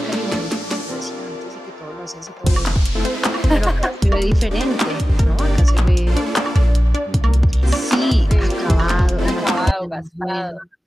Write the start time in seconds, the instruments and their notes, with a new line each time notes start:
Already playing: felt piano A#2 A#3 D4 A4, ambient pad A#3 F5 A5 D6, synth pluck D4 D5, riser
0.03 supersaw synth A#3 D4 F4 A4 D5
0.13 snare, closed hi-hat
0.30 808-style bass A#1, felt piano A#2 A#3 D4, supersaw synth A#3 D4 F4 A4 D5, synth pluck D4 D5, snare, closed hi-hat
0.34 felt piano A4
0.52 snare, closed hi-hat
0.71 synth pluck D4 D5, snare, closed hi-hat
0.89 felt piano C3 C4 F4
0.93 felt piano A#4
1.86 felt piano C3 C4 F4
1.90 felt piano A#4
2.27 high tom
2.37 mid tom
2.46 808-style bass F1, supersaw synth A3 C4 E4 F4 C5, synth pluck C4 C5, kick, closed hi-hat, crash, downlifter
2.56 high woodblock
2.66 clap, closed hi-hat
2.76 kick
2.85 closed hi-hat
2.95 supersaw synth A3 C4 E4 F4 A4
3.05 synth pluck C4 C5, closed hi-hat
3.15 supersaw synth A3 C4 E4 F4 C5
3.24 clap, closed hi-hat
3.34 high woodblock
3.44 808-style bass F1, supersaw synth A3 C4 E4 F4 C5, synth pluck C4 C5, closed hi-hat
3.63 closed hi-hat
3.83 synth pluck C4 C5, closed hi-hat
4.02 808-style bass D#1, kick, closed hi-hat
4.12 synth pluck A#3 A#4, high woodblock
4.22 closed hi-hat
4.32 kick
4.41 closed hi-hat
4.51 supersaw synth A#3 D4 D#4 G4 D5
4.61 synth pluck C4 C5, closed hi-hat
4.70 supersaw synth A#3 D4 D#4 G4 D#5
4.80 clap, closed hi-hat
4.90 synth pluck D4 D5
5.00 kick, closed hi-hat
5.09 808-style bass G1, supersaw synth A#3 D4 D#4 G4 C5
5.19 synth pluck A#3 A#4, kick, closed hi-hat
5.39 supersaw synth A#3 D4 D#4 G4 D5, closed hi-hat
5.58 808-style bass A#1, synth pluck D4 D5, kick, closed hi-hat
5.68 high woodblock
5.78 clap, closed hi-hat
5.87 kick
5.97 closed hi-hat
6.07 supersaw synth A#3 D4 F4 A4 C5
6.17 synth pluck D4 D5, closed hi-hat
6.26 supersaw synth A#3 D4 F4 A4 D5
6.36 clap, closed hi-hat
6.46 high woodblock
6.56 808-style bass A#1, supersaw synth A#3 D4 F4 A4 D5, synth pluck D4 D5, closed hi-hat
6.75 closed hi-hat
6.94 synth pluck D4 D5, closed hi-hat
7.14 808-style bass C2, kick, closed hi-hat
7.24 synth pluck A#3 A#4, high woodblock
7.34 closed hi-hat
7.43 kick
7.53 closed hi-hat
7.63 supersaw synth A#3 C4 F4 G4 C5
7.72 synth pluck D4 D5, closed hi-hat, high woodblock
7.82 supersaw synth A#3 C4 F4 G4 D5
7.92 clap, closed hi-hat
8.02 synth pluck E4 E5
8.11 808-style bass A#1, kick, closed hi-hat
8.21 808-style bass G1
8.31 synth pluck F4 F5, kick, closed hi-hat
8.41 supersaw synth A#3 C4 F4 G4 D5
8.50 closed hi-hat
8.68 808-style bass F1, felt piano F3 C4 E4 A4, supersaw synth A3 C4 E4 F4 C5, synth pluck C4 C5, kick, closed hi-hat, crash
8.80 high woodblock
8.89 clap, closed hi-hat
8.99 kick
9.09 closed hi-hat
9.19 supersaw synth A3 C4 E4 F4 A4
9.28 synth pluck C4 C5, closed hi-hat
9.38 supersaw synth A3 C4 E4 F4 C5
9.48 clap, closed hi-hat, crash
9.57 high woodblock
9.65 808-style bass F1, felt piano F3 C4 E4, supersaw synth A3 C4 E4 F4 C5, synth pluck C4 C5, closed hi-hat